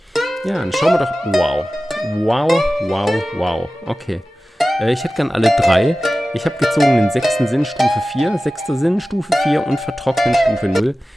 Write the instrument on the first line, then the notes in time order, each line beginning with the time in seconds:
resonator guitar played with a steel bar
0.15 C5
0.74 F5
1.34 D#5
1.91 D#5
2.49 D5
3.07 A#4
4.60 D#5 G5
5.21 F5
5.44 D5 F5
5.62 C5 D#5
6.03 A#4 D5
6.62 A#4 D5
6.80 D5 F5
7.22 C5 D#5
7.79 D#5 G#5
9.32 D5 G5
10.17 D5 F5
10.33 C5 D#5
10.75 A#4 D5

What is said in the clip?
Ja, dann schauen wir doch. Wow. Wow, wow, wow. Okay. Äh, ich hätte gern alle drei. Ich habe gezogen den sechsten Sinn Stufe 4, sechster Sinn Stufe 4 und vertrocknen Stufe 0.